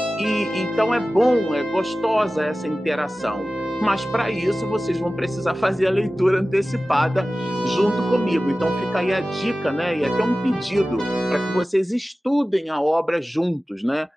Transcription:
Already playing: tuba A1, trombone section E3 C4, french horn section C4, trumpet section E5
0.23 trombone section E3 C4, french horn section E4, trumpet section C5
0.72 trumpet section C5
0.96 trumpet section A4
1.20 trombone section E3 C4, trumpet section C5
2.16 tuba B1, trombone section E3 C4, french horn section C4, trumpet section A4
2.66 trumpet section A4
2.93 trumpet section B4
3.17 tuba C2, timpani C3, trombone section E3 C4, french horn section E4, trumpet section C5
3.26 timpani C3
3.42 timpani C3
3.50 timpani C3
3.66 timpani C3
3.73 timpani C3
3.81 timpani C3
3.89 timpani C3
3.96 timpani C3
4.05 timpani C3
4.12 timpani C3
4.18 timpani C3, french horn section E4
4.37 timpani C3
4.45 timpani C3
4.53 timpani C3
4.61 timpani C3
4.69 timpani C3
4.78 timpani C3
4.86 timpani C3
4.92 timpani C3
5.00 timpani C3
5.08 timpani C3
5.14 timpani C3, french horn section G4
5.23 timpani C3
5.31 timpani C3
5.39 timpani C3
5.46 timpani C3
5.54 timpani C3
5.61 timpani C3
5.68 timpani C3, french horn section E4
5.77 timpani C3
5.85 timpani C3
5.91 timpani C3, french horn section F4
6.00 timpani C3
6.09 timpani C3
6.16 timpani C3, french horn section G4
6.24 timpani C3
6.31 timpani C3
6.38 timpani C3
6.45 timpani C3
6.53 timpani C3
6.60 timpani C3
6.65 french horn section C4, trumpet section C5
6.70 timpani C3
6.78 timpani C3
6.85 timpani C3
6.89 timpani C3, french horn section C4, trumpet section C5
6.99 timpani C3
7.13 tuba B1, trombone section B2, french horn section B3, trumpet section B4
8.58 tuba B1, trombone section B2, french horn section B3, trumpet section B4
9.06 tuba G1, trombone section G2, french horn section G3, trumpet section G4
10.01 tuba B1, trombone section B2, french horn section B3, trumpet section B4
10.49 tuba G1, trombone section G2, french horn section G3, trumpet section G4
10.72 tuba D2, trombone section D3, french horn section D4, trumpet section D5
10.96 tuba B1, trombone section B2, french horn section B3, trumpet section B4

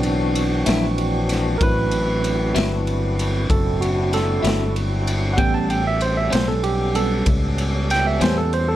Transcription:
Already playing: fingered electric bass B1, tonewheel organ E3 C4 D4 F#4, tine electric piano F#3 D4
0.03 ride
0.35 ride
0.66 fingered electric bass A#1, clean electric guitar D3 F#3 C4 E4, snare, ride
0.98 ride
1.29 snare, ride
1.58 fingered electric bass A1, tine electric piano F#3 A#4, tonewheel organ C4 D4 E4 F#4, kick, ride
1.62 tine electric piano C4 E4 B4
1.91 ride
2.24 ride
2.55 fingered electric bass G1, clean electric guitar D3 F#3 C4 E4, snare, ride
2.87 ride
3.19 ride
3.50 fingered electric bass F#1, tine electric piano A4, kick, ride
3.81 tine electric piano F#4, ride
4.13 tine electric piano A4, snare, ride
4.43 fingered electric bass G1, clean electric guitar D3 F#3 C4 E4, ride
4.47 snare
4.76 ride
5.07 ride
5.34 clean electric guitar A2 G3, tonewheel organ G3 B3 C#4 A4, tine electric piano G3 B3 F#5
5.38 fingered electric bass A1, clean electric guitar B3 C#4, tine electric piano C#4 G5, kick, ride
5.54 tine electric piano A5
5.70 tine electric piano G5, ride
5.87 tine electric piano E5
6.00 tine electric piano C5, ride
6.17 tine electric piano E5
6.30 fingered electric bass B1, clean electric guitar A2 G3 B3 C#4, tine electric piano C5, ride
6.35 snare
6.48 tine electric piano A4
6.63 tine electric piano G4, ride
6.94 tine electric piano G3 B3 C#4 A4, ride
7.26 fingered electric bass C#2, kick, ride
7.58 ride
7.90 tine electric piano G5, snare, ride
8.07 tine electric piano E5
8.20 fingered electric bass E2, clean electric guitar A2 G3 B3 C#4, tine electric piano C5, snare, ride
8.38 tine electric piano A4
8.53 tine electric piano C5, ride
8.68 tine electric piano A4

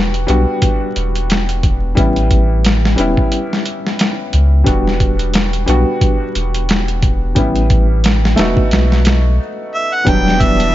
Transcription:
Already playing: sub bass E1, felt piano G3 B3 D4 F#4
0.14 closed hi-hat
0.27 sub bass B1, felt piano G3 B3 D4 F#4, closed hi-hat
0.62 kick, closed hi-hat
0.96 sub bass E1, closed hi-hat
1.15 closed hi-hat
1.30 snare, closed hi-hat
1.49 closed hi-hat
1.63 kick, closed hi-hat
1.95 sub bass A1, felt piano G3 B3 C#4 E4, kick, closed hi-hat
2.16 closed hi-hat
2.31 kick, closed hi-hat
2.65 snare, closed hi-hat
2.85 snare
2.96 sub bass E1, felt piano G3 B3 C#4 E4, closed hi-hat
3.17 kick
3.32 closed hi-hat
3.53 snare
3.66 closed hi-hat
3.87 snare
3.99 snare, closed hi-hat
4.33 sub bass C#2, closed hi-hat
4.64 sub bass E1, felt piano G3 B3 D4 F#4, kick, closed hi-hat
4.87 snare
5.00 kick, closed hi-hat
5.19 closed hi-hat
5.34 snare, closed hi-hat
5.53 closed hi-hat
5.66 sub bass B1, felt piano G3 B3 D4 F#4, closed hi-hat
6.01 kick, closed hi-hat
6.35 sub bass E1, closed hi-hat
6.54 closed hi-hat
6.69 snare, closed hi-hat
6.88 closed hi-hat
7.02 kick, closed hi-hat
7.35 sub bass A1, felt piano G3 B3 C#4 E4, kick, closed hi-hat
7.56 closed hi-hat
7.70 kick, closed hi-hat
8.04 snare, closed hi-hat
8.25 snare
8.36 sub bass E1, felt piano A3 B3 D#4 F#4, snare, closed hi-hat
8.57 kick
8.71 sub bass B1, snare, closed hi-hat
8.92 snare
9.05 snare, closed hi-hat
9.74 harmonica E5
9.94 harmonica F#5
10.05 sub bass E1, string section E3 B3 D4, felt piano F#3 G3 B3 D4, harmonica G5, kick, closed hi-hat
10.28 snare
10.40 harmonica E5, kick, closed hi-hat
10.60 closed hi-hat

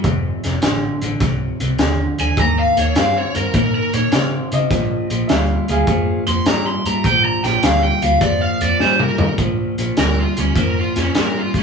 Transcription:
0.04 fingered electric bass F1, clean electric guitar F2 C3, kick, closed hi-hat
0.44 fingered electric bass F1, clean electric guitar F2 C3, snare, closed hi-hat
0.62 fingered electric bass A1, clean electric guitar F2 D3, snare, closed hi-hat
1.02 fingered electric bass A1, clean electric guitar F2 D3, closed hi-hat
1.20 fingered electric bass C2, clean electric guitar F2 C3, kick, snare, closed hi-hat
1.60 fingered electric bass C2, clean electric guitar F2 C3, closed hi-hat
1.78 fingered electric bass D#2, clean electric guitar F2 D3, snare, closed hi-hat
2.18 fingered electric bass D#2, clean electric guitar F2 D3, lead electric guitar G#5, closed hi-hat
2.37 fingered electric bass D#2, clean electric guitar D#3 A#3, lead electric guitar A#5, kick, closed hi-hat
2.59 lead electric guitar F5
2.77 fingered electric bass D#2, clean electric guitar D#3 A#3, lead electric guitar C#5, closed hi-hat
2.95 fingered electric bass G2, clean electric guitar D#3 C4, lead electric guitar F5, snare, closed hi-hat
3.17 lead electric guitar C#5
3.35 fingered electric bass G2, clean electric guitar D#3 C4, lead electric guitar A#4, closed hi-hat
3.54 fingered electric bass A#2, clean electric guitar D#3 A#3, lead electric guitar A#4, kick, closed hi-hat
3.75 lead electric guitar A#4
3.93 fingered electric bass A#2, clean electric guitar D#3 A#3, lead electric guitar C#5, closed hi-hat
4.12 fingered electric bass C#3, clean electric guitar D#3 C4, snare, closed hi-hat
4.52 fingered electric bass C#3, clean electric guitar D#3 C4, upright piano D#5, closed hi-hat
4.71 fingered electric bass A#1, clean electric guitar A#2 F3, kick, snare, closed hi-hat
5.10 fingered electric bass A#1, clean electric guitar A#2 F3, closed hi-hat
5.28 fingered electric bass D2, clean electric guitar A#2 G3, upright piano E5, snare, closed hi-hat
5.32 upright piano F5
5.68 fingered electric bass D2, clean electric guitar A#2 G3, upright piano G#4 F5, closed hi-hat
5.87 fingered electric bass F2, clean electric guitar A#2 F3, kick, closed hi-hat
6.27 fingered electric bass F2, clean electric guitar A#2 F3, lead electric guitar C6, closed hi-hat
6.46 fingered electric bass G#2, clean electric guitar A#2 G3, lead electric guitar A#5, snare, closed hi-hat
6.67 lead electric guitar C6
6.85 fingered electric bass G#2, clean electric guitar A#2 G3, lead electric guitar A#5, closed hi-hat
7.04 fingered electric bass A#1, clean electric guitar A#2 F3, lead electric guitar G5, kick, closed hi-hat
7.25 lead electric guitar A#5
7.44 fingered electric bass A#1, clean electric guitar A#2 F3, lead electric guitar G5, snare, closed hi-hat
7.63 fingered electric bass D2, clean electric guitar A#2 G3, lead electric guitar F5, snare, closed hi-hat
7.83 lead electric guitar G5
8.02 fingered electric bass D2, clean electric guitar A#2 G3, lead electric guitar F5, closed hi-hat
8.21 fingered electric bass F2, clean electric guitar A#2 F3, lead electric guitar D5, kick, closed hi-hat
8.41 lead electric guitar F5
8.61 fingered electric bass F2, clean electric guitar A#2 F3, lead electric guitar D5, closed hi-hat
8.80 fingered electric bass G#2, clean electric guitar A#2 G3, lead electric guitar C5, snare
8.99 lead electric guitar A#4, mid tom
9.18 fingered electric bass G#2, clean electric guitar A#2 G3, floor tom
9.38 fingered electric bass A#1, clean electric guitar A#2 F3, kick, closed hi-hat
9.78 fingered electric bass A#1, clean electric guitar A#2 F3, closed hi-hat
9.97 fingered electric bass D2, clean electric guitar A#2 G3, lead electric guitar A#4, snare, closed hi-hat
10.20 lead electric guitar F4
10.37 fingered electric bass D2, clean electric guitar A#2 G3, lead electric guitar C#4, closed hi-hat
10.55 fingered electric bass F2, clean electric guitar A#2 F3, kick, closed hi-hat
10.60 lead electric guitar A#4
10.80 lead electric guitar F4
10.96 fingered electric bass F2, clean electric guitar A#2 F3, lead electric guitar C#4, snare, closed hi-hat
11.15 fingered electric bass G#2, clean electric guitar A#2 G3, lead electric guitar A#4, snare, closed hi-hat
11.38 lead electric guitar F4
11.54 fingered electric bass F2, clean electric guitar A#2 G3, lead electric guitar C#4, kick, closed hi-hat

